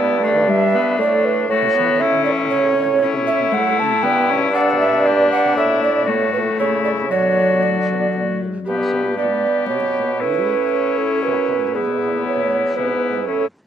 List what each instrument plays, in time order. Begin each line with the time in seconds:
Already playing: bassoon G2, viola B3, oboe E4, recorder D5
0.23 viola A3, oboe D4
0.48 viola G3, recorder E5
0.75 viola B3
0.99 bassoon A2, viola A3, recorder D5
1.25 recorder B4
1.49 bassoon A2, viola A3, oboe F#4, recorder C#5
1.76 viola B3
2.00 viola C#4, oboe E4, recorder E5
2.25 recorder D5
2.50 recorder C#5
3.02 viola C#4, oboe E4
3.27 recorder E5
3.52 viola A3, recorder F#5
3.79 recorder A5
4.03 bassoon G2, viola B3, recorder G5
4.30 viola C#4
4.54 viola D4, oboe A4, recorder F#5
4.79 recorder E5
5.06 oboe G4, recorder D5
5.32 recorder F#5
5.56 bassoon A2, oboe E4, recorder E5
5.83 recorder D5
6.06 bassoon A2, viola A3, oboe F#4, recorder C#5
6.33 recorder B4
6.59 bassoon C#3, oboe E4, recorder C#5
6.85 recorder D5
7.11 bassoon D3, viola F#3, oboe F#4, recorder C#5
7.63 recorder D5
8.66 bassoon G2, viola B3, recorder G4, oboe G4
9.17 viola B3, oboe G4, recorder D5
9.68 bassoon B2, recorder C#5
10.21 bassoon A2, viola C#4, oboe E4, recorder B4
10.97 recorder A4
11.23 bassoon F#2, recorder B4
11.74 bassoon E2, viola B3, oboe E4, recorder G#4
12.27 recorder C#5
12.76 bassoon G#2, viola B3, oboe E4, recorder B4
13.27 bassoon A2, viola C#4, oboe E4, recorder A4